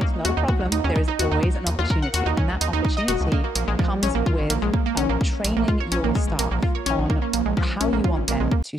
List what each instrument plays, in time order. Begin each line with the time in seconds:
0.01 synth pluck A#3, kick
0.25 analog synth bass D#2, synth pluck F#4, closed hi-hat
0.37 analog synth bass D#2, synth pluck D#4
0.48 synth pluck F#4, kick
0.61 analog synth bass C#2
0.72 analog synth bass D#2, synth pluck D#4, closed hi-hat
0.84 analog synth bass D#2, synth pluck C#4
0.96 synth pluck D#4, kick
1.08 synth pluck D#4
1.19 analog synth bass D#2, synth pluck F#4, closed hi-hat
1.32 analog synth bass D#2, synth pluck D#4
1.43 kick
1.67 analog synth bass D#2, closed hi-hat
1.79 analog synth bass D#2, synth pluck F4
1.90 synth pluck A#4, kick
2.02 synth pluck F#5
2.14 analog synth bass D#2, synth pluck F#4, closed hi-hat
2.26 analog synth bass D#2, synth pluck D#4
2.37 synth pluck C#4, kick
2.50 analog synth bass C#2
2.61 analog synth bass D#2, synth pluck D#4, closed hi-hat
2.73 analog synth bass D#2, synth pluck D#4
2.85 synth pluck D#4, kick
2.97 synth pluck D#5
3.08 analog synth bass D#1, synth pluck F#4, closed hi-hat
3.21 analog synth bass C#2
3.32 synth pluck A#3, kick
3.44 synth pluck A#3
3.55 analog synth bass A#1, synth pluck A#3, closed hi-hat
3.68 analog synth bass A#1, synth pluck G#3
3.79 synth pluck F3, kick
4.03 analog synth bass A#1, synth pluck C#4, closed hi-hat
4.15 analog synth bass A#1, synth pluck A#3
4.26 synth pluck F4, kick
4.39 analog synth bass G#1
4.50 analog synth bass A#1, synth pluck A#3, closed hi-hat
4.62 analog synth bass A#1, synth pluck G#3
4.74 synth pluck A#3, kick
4.86 synth pluck A#3
4.97 analog synth bass A#1, synth pluck C#4, closed hi-hat
5.09 analog synth bass A#1, synth pluck A#3
5.21 kick
5.44 analog synth bass A#1, closed hi-hat
5.57 analog synth bass A#1, synth pluck A#3
5.68 synth pluck F4, kick
5.80 synth pluck C#5
5.92 analog synth bass A#1, synth pluck C#4, closed hi-hat
6.04 analog synth bass A#1, synth pluck A#3
6.15 synth pluck G#3, kick
6.27 analog synth bass G#1
6.39 analog synth bass A#1, synth pluck A#3, closed hi-hat
6.51 analog synth bass A#1, synth pluck A#3
6.63 synth pluck F4, kick
6.75 synth pluck C#5
6.86 analog synth bass A#1, synth pluck C#4, closed hi-hat
6.98 analog synth bass A#1
7.10 synth pluck A#3, kick
7.22 synth pluck A#3
7.33 analog synth bass A#1, synth pluck A#3, closed hi-hat
7.46 analog synth bass A#1, synth pluck G#3
7.57 synth pluck F3, kick
7.81 analog synth bass A#1, synth pluck C#4, closed hi-hat
7.93 analog synth bass A#1, synth pluck A#3
8.04 synth pluck F4, kick
8.17 analog synth bass G#1
8.28 analog synth bass A#1, synth pluck A#3, closed hi-hat
8.40 analog synth bass A#1, synth pluck G#3
8.52 synth pluck A#3, kick